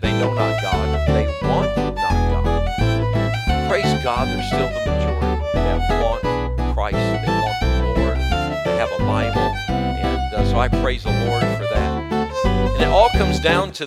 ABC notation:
X:1
M:4/4
L:1/16
Q:"Swing" 1/4=174
K:G
V:1 name="Violin"
g2 B2 e2 g2 f2 e2 d2 ^c2 | B2 d2 z2 a2 ^g2 B2 d2 f2 | g2 B2 e2 g2 f2 e2 (3f2 g2 f2 | g2 f2 e2 _e2 d2 F2 A2 d2 |
e2 f2 (3e2 d2 c2 B2 z6 | e2 f2 a2 f2 g2 B2 e2 g2 | =f2 e2 d2 c2 (3B2 d2 f2 a2 g2 | f12 z4 |
g2 f2 e2 d2 c2 E2 A2 c2 | B2 c2 e2 f2 g4 z4 |]
V:2 name="Steel-string acoustic guitar"
[E,G,CEA]2 z2 [E,G,CEA] z3 [D,A,CFA]2 z2 [D,A,CFA] z3 | [D,F,B,DG]2 z2 [D,F,B,DG] z3 [E,B,D^G]2 z2 [E,B,DG] z3 | [E,G,CEA]2 z2 [E,G,CEA] z3 [D,A,CFA]2 z2 [D,A,CFA] z3 | [D,F,B,DG]2 z2 [D,F,B,DG] z3 [D,F,B,DG]2 z2 [D,F,B,DG] z3 |
[E,B,D^G]2 z2 [E,B,DG] z3 [E,B,DG]2 z2 [E,B,DG] z3 | [E,G,CEA]2 z2 [E,G,CEA] z3 [E,G,CEA]2 z2 [E,G,CEA] z3 | [D,=F,CDA]2 z2 [D,F,CDA] z3 [D,F,B,DG]2 z2 [D,F,B,DG] z3 | [C,G,B,EG]2 z2 [C,G,B,EG] z3 [C,G,B,EG]2 z2 [C,G,B,EG] z3 |
[E,G,CEA]2 z2 [E,G,CEA] z3 [D,A,CFA]2 z2 [D,A,CFA] z3 | [D,F,B,DG]2 z2 [D,F,B,DG] z3 [D,F,B,DG]2 z2 [D,F,B,DG] z3 |]
V:3 name="Upright bass" clef=bass
A,,,8 D,,8 | G,,,8 E,,,8 | A,,,8 D,,8 | G,,,8 D,,8 |
E,,,8 B,,,8 | A,,,8 B,,,4 C,,4 | D,,8 G,,,8 | C,,8 G,,,8 |
A,,,8 D,,8 | G,,,8 D,,8 |]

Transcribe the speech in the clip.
they know not God, they want not God. But praise God, there's still the majority that want Christ, they want the Lord, they have a Bible. And uh, so I praise the Lord for that. And it all comes down to